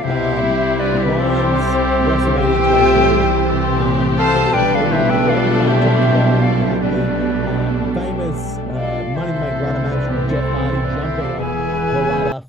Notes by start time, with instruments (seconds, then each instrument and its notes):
Already playing: harp C5
0.01 double bass section C2, cello section C3, harp C3, viola section G3 C4, violin section E4 G4, french horn section E4, clarinet G4, oboe C5, flute E5
0.22 harp C4
0.42 harp G3
0.79 french horn section D4, violin section F4, oboe B4, harp C5, flute D5
0.98 french horn section B3, violin section D4, oboe G4, harp G4
1.03 flute B4
1.17 french horn section C4, viola section D4, violin section E4 G4, oboe G4, clarinet A4, flute C5, harp G5
1.39 harp C6
1.59 viola section C4
1.80 harp C5
2.00 viola section C4
2.19 harp G3
2.38 harp C3, viola section E3 C4, french horn section G4, clarinet G4, violin section C5, oboe E5, flute G5
2.57 harp C4
2.75 harp G3, viola section A3, clarinet F4
2.93 harp E3
3.10 viola section G3, clarinet E4, harp C5
3.28 harp G4
3.46 viola section E3 C4, violin section G4, clarinet A4
3.64 harp C6
3.81 clarinet G4
4.00 harp C5
4.17 clarinet A4, french horn section A4, violin section C5, oboe F5, flute A5
4.36 harp G3
4.53 double bass section B1, cello section B2, harp B2, viola section G3 A3, violin section D4 B4, french horn section G4, clarinet B4, oboe D5, flute G5
4.72 harp G3, french horn section F4, violin section A4, oboe D5, flute F5
4.91 harp A3, french horn section E4, violin section G4, oboe C5, flute E5
5.09 harp G4, french horn section G4, violin section B4, oboe E5, flute G5
5.28 french horn section F4, violin section A4, oboe D5, harp D5, flute F5
5.48 harp A4
5.67 french horn section E4, clarinet G4, violin section G4, oboe C5, flute E5, harp G5
5.87 harp D6
6.05 harp G5
6.24 harp D5
6.41 french horn section F4, harp G4, violin section A4, oboe D5, flute F5
6.62 harp A3, french horn section E4, violin section G4, oboe C5, flute E5
6.80 harp B2, viola section G3 A3, violin section D4 G4, french horn section D4, clarinet G4, oboe B4, flute D5
7.02 harp G3
7.21 harp A3
7.41 harp G4
7.61 harp D5
7.80 harp A4
7.99 harp G5
8.18 harp D6
8.37 harp G5
8.57 harp D5
8.75 french horn section F4, harp G4, violin section A4, oboe D5, flute F5
8.96 harp A3
9.15 double bass section C2, cello section C3, harp C3, viola section E3 A3, violin section C4 A4, french horn section E4, clarinet A4, oboe C5, flute E5
9.35 harp C4
9.53 harp A3
9.73 harp E4
9.90 french horn section D4, violin section F4, oboe B4, harp C5, flute D5
10.09 french horn section B3, violin section D4, oboe G4, harp A4, flute B4
10.27 french horn section C4, violin section E4, clarinet A4, oboe A4, flute C5, harp E5
10.48 harp C6
10.66 harp E5
10.84 french horn section D4, violin section F4, oboe B4, harp C5, flute D5
11.02 harp E4, french horn section E4, violin section G4, oboe C5, flute E5
11.20 harp A3, french horn section F4, violin section A4, oboe D5, flute F5
11.38 double bass section E1, cello section E2, harp E3, viola section G#3, violin section B3 B4, clarinet G#4, french horn section G#4, oboe E5, flute G#5
11.58 harp B2
11.75 harp E4, clarinet B4
12.11 harp E4, clarinet C5